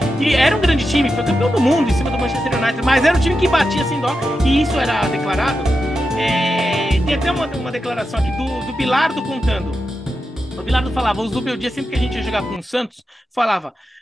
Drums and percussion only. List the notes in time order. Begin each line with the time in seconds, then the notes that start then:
0.01 pandeiro, tamborim, shaker, surdo
0.18 pandeiro, shaker
0.31 pandeiro, surdo
0.46 pandeiro, tamborim, shaker
0.64 pandeiro, tamborim, shaker, surdo
0.81 pandeiro, shaker
0.94 pandeiro, tamborim
1.09 pandeiro, shaker
1.26 pandeiro, shaker, surdo
1.43 pandeiro, shaker
1.57 pandeiro, tamborim, shaker
1.71 pandeiro, tamborim, shaker
1.89 pandeiro, shaker, surdo
2.06 pandeiro, tamborim, shaker
2.19 pandeiro, tamborim
2.35 pandeiro, shaker
2.52 pandeiro, tamborim, shaker, surdo
2.69 pandeiro, shaker
2.82 pandeiro, shaker, surdo
2.97 pandeiro, tamborim, shaker
3.15 pandeiro, tamborim, shaker, surdo
3.31 pandeiro, shaker
3.45 pandeiro, tamborim, shaker
3.60 pandeiro, shaker
3.77 pandeiro, shaker, surdo
3.94 pandeiro, shaker
4.08 pandeiro, tamborim, shaker
4.22 pandeiro, tamborim, shaker
4.40 pandeiro, shaker, surdo
4.56 pandeiro, tamborim, shaker
4.70 pandeiro, tamborim, shaker
4.85 pandeiro, shaker
5.03 pandeiro, tamborim, shaker, surdo
5.19 pandeiro, shaker
5.33 pandeiro, shaker, surdo
5.48 pandeiro, tamborim, shaker
5.66 pandeiro, tamborim, shaker, surdo
5.82 pandeiro, shaker
5.96 pandeiro, tamborim, shaker
6.10 pandeiro, shaker
6.28 pandeiro, shaker, surdo
6.45 pandeiro, shaker
6.59 pandeiro, tamborim, shaker
6.73 pandeiro, tamborim, shaker
6.91 pandeiro, shaker, surdo
7.08 pandeiro, tamborim, shaker
7.21 pandeiro, tamborim, shaker
7.36 pandeiro, shaker
7.54 pandeiro, surdo
7.70 pandeiro
7.84 pandeiro
7.98 pandeiro
8.17 pandeiro, surdo
8.33 pandeiro
8.47 pandeiro
8.61 pandeiro
8.80 pandeiro, surdo
8.96 pandeiro
9.10 pandeiro
9.25 pandeiro
9.43 pandeiro, surdo
9.60 pandeiro
9.73 pandeiro
9.88 pandeiro
10.06 pandeiro, surdo
10.23 pandeiro
10.36 pandeiro, surdo
10.51 pandeiro
10.69 pandeiro, surdo
10.86 pandeiro
11.00 pandeiro
11.14 pandeiro
11.32 pandeiro, surdo
11.49 pandeiro
11.63 pandeiro
11.78 pandeiro
11.95 pandeiro, surdo
12.11 pandeiro
12.25 pandeiro
12.40 pandeiro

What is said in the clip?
e era um grande time, foi campeão do mundo em cima do Manchester United, mas era o time que batia sem dó, e isso era declarado. É, tem até uma, uma declaração aqui do, do Bilardo contando. O Bilardo falava, o Zubeldia, sempre que a gente ia jogar com o Santos, falava: